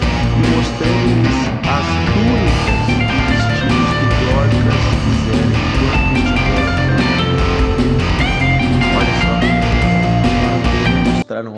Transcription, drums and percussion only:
0.02 kick, crash
0.23 crash
0.43 snare, crash
0.65 crash
0.84 snare
1.05 snare
1.25 high tom
1.46 high tom
1.66 mid tom
1.77 mid tom
1.87 mid tom
1.98 mid tom
2.07 mid tom
2.17 floor tom
2.28 floor tom
2.38 floor tom
2.47 kick, crash
2.68 kick, crash
2.88 snare, crash
3.08 crash
3.18 kick
3.28 kick, crash
3.49 crash
3.69 snare, crash
3.91 crash
4.11 kick, crash
4.31 kick, crash
4.52 snare, crash
4.72 crash
4.83 kick
4.93 kick, crash
5.14 crash
5.33 snare, crash
5.54 crash
5.75 kick, crash
5.95 kick, crash
6.15 snare, crash
6.36 crash
6.46 kick
6.56 kick, crash
6.77 crash
6.98 snare, crash
7.18 crash
7.38 kick, crash
7.59 kick, crash
7.78 snare, crash
8.00 crash
8.10 kick
8.19 kick, crash
8.40 crash
8.60 snare
8.71 snare
8.81 snare
8.90 snare
9.01 kick, crash
9.22 kick, crash
9.42 snare, crash
9.62 crash
9.72 kick
9.82 kick, crash
10.03 crash
10.24 snare, crash
10.44 crash
10.64 kick, crash
10.85 kick, crash
11.05 snare, crash

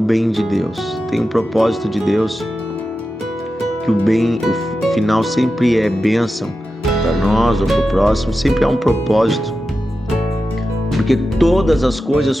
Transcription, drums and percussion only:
6.85 kick, crash
7.05 shaker
7.26 shaker
7.46 shaker
7.67 snare, shaker
7.87 shaker
8.07 kick
8.28 shaker
8.48 kick, shaker
8.69 shaker
8.88 kick, shaker
9.09 shaker
9.28 snare, shaker
9.49 shaker
9.69 kick
9.89 shaker
10.10 kick, shaker
10.31 shaker
10.52 shaker
10.72 shaker
10.91 snare, shaker
11.11 shaker
11.32 kick, shaker
11.53 shaker
11.72 kick, shaker
11.93 shaker
12.13 shaker

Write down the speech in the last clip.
bem de Deus. Tem um propósito de Deus que o bem, o final sempre é bênção para nós ou para o próximo, sempre há um propósito. Porque todas as coisas